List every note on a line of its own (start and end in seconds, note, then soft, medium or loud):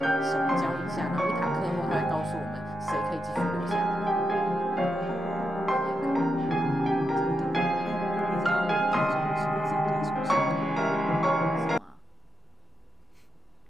0.00 0.47 D#2 medium
0.00 0.54 A#2 soft
0.00 0.39 G3 soft
0.00 0.54 A#3 medium
0.00 0.28 C#4 medium
0.00 0.16 G4 medium
0.00 0.05 A#4 medium
0.00 0.12 C#5 medium
0.00 0.53 D#5 medium
0.00 0.53 F5 medium
0.00 0.54 D#6 loud
0.00 0.53 F6 medium
0.00 0.50 G6 medium
0.04 0.23 A#4 medium
0.04 0.48 G5 medium
0.16 0.35 G4 medium
0.28 0.46 C#4 medium
0.39 0.51 G3 medium
0.49 0.96 F2 medium
0.49 1.16 C5 medium
0.49 1.20 C6 medium
0.62 0.81 C3 soft
0.73 0.92 F3 soft
0.85 0.97 G#3 soft
0.96 1.42 A#1 medium
1.08 1.27 F2 soft
1.18 1.39 F3 soft
1.18 1.42 C#5 medium
1.18 1.43 C#6 medium
1.32 1.44 A#3 soft
1.42 1.91 D#2 medium
1.42 1.89 A#4 soft
1.42 1.92 A#5 medium
1.56 1.76 A#2 soft
1.68 1.88 F3 soft
1.80 1.93 G3 soft
1.88 3.31 G#2 medium
1.88 3.32 D#3 soft
1.88 3.32 G#3 soft
1.88 3.33 C4 soft
1.88 2.88 G#5 medium
1.92 2.85 G#4 soft
2.88 3.34 C5 medium
2.88 3.34 G#5 soft
2.88 3.37 C6 medium
3.36 4.74 F2 medium
3.36 3.70 A#4 medium
3.36 3.72 A#5 medium
3.53 3.78 F3 soft
3.69 3.94 G#3 soft
3.69 4.05 G#4 medium
3.69 4.07 G#5 medium
3.84 4.00 G3 soft
4.00 4.25 G#3 soft
4.07 4.30 G4 medium
4.07 4.31 G5 medium
4.16 4.41 F3 soft
4.30 4.56 G#3 medium
4.30 4.75 G#4 soft
4.30 4.75 F5 medium
4.30 4.77 G#5 medium
4.47 4.72 F3 soft
4.63 4.78 C4 soft
4.77 6.13 F2 medium
4.77 5.66 F4 medium
4.77 5.66 C#5 medium
4.77 5.70 F5 medium
4.94 5.18 G3 soft
5.09 5.33 A#3 soft
5.24 5.39 G#3 soft
5.39 5.64 A#3 soft
5.54 5.79 G3 soft
5.68 5.95 A#3 medium
5.68 6.13 C5 medium
5.68 6.13 G5 medium
5.68 6.16 C6 medium
5.86 6.11 G3 soft
6.01 6.17 C#4 medium
6.15 7.52 E2 medium
6.15 6.49 A#4 soft
6.15 6.49 G5 soft
6.15 6.51 A#5 medium
6.33 6.58 G3 soft
6.48 6.73 E3 medium
6.48 6.84 G#4 medium
6.48 6.86 G#5 medium
6.64 6.79 C#3 soft
6.80 7.04 G3 medium
6.86 7.08 G4 medium
6.86 7.09 G5 medium
6.95 7.19 E3 medium
7.09 7.35 G3 medium
7.09 7.52 A#4 medium
7.09 7.53 G5 medium
7.09 7.55 A#5 medium
7.25 7.50 E3 medium
7.40 7.55 C4 medium
7.55 8.91 F2 medium
7.55 8.44 G#4 medium
7.55 8.44 F5 medium
7.55 8.47 G#5 loud
7.71 7.95 F3 soft
7.86 8.11 G#3 medium
8.01 8.17 G3 soft
8.17 8.41 G#3 medium
8.32 8.57 F3 medium
8.46 8.73 G#3 medium
8.46 8.69 F5 medium
8.46 8.70 F6 loud
8.63 8.89 F3 medium
8.69 8.93 G#4 medium
8.69 8.94 G#5 medium
8.79 8.95 C4 medium
8.93 10.28 C2 medium
8.93 10.28 D#5 medium
8.93 10.28 C6 medium
8.93 10.31 D#6 loud
9.09 9.34 D#3 medium
9.25 9.50 G#3 medium
9.40 9.56 G3 medium
9.56 9.80 G#3 medium
9.70 9.95 D#3 medium
9.86 10.10 G#3 medium
10.01 10.26 D#3 medium
10.16 10.32 C4 medium
10.30 11.66 C#2 loud
10.30 10.74 C#5 medium
10.30 10.74 A#5 medium
10.30 10.77 C#6 loud
10.47 10.72 E3 medium
10.62 10.87 G#3 medium
10.76 10.93 G3 medium
10.76 11.21 A#4 medium
10.76 11.21 E5 medium
10.76 11.22 A#5 loud
10.93 11.18 G#3 medium
11.08 11.33 E3 medium
11.23 11.49 G#3 medium
11.23 11.67 C#5 medium
11.23 11.67 A#5 medium
11.23 11.70 C#6 medium
11.40 11.65 E3 medium
11.55 11.71 A#3 medium
11.69 11.78 D2 medium
11.69 11.78 A#4 medium
11.69 11.78 F5 medium
11.69 11.78 A#5 loud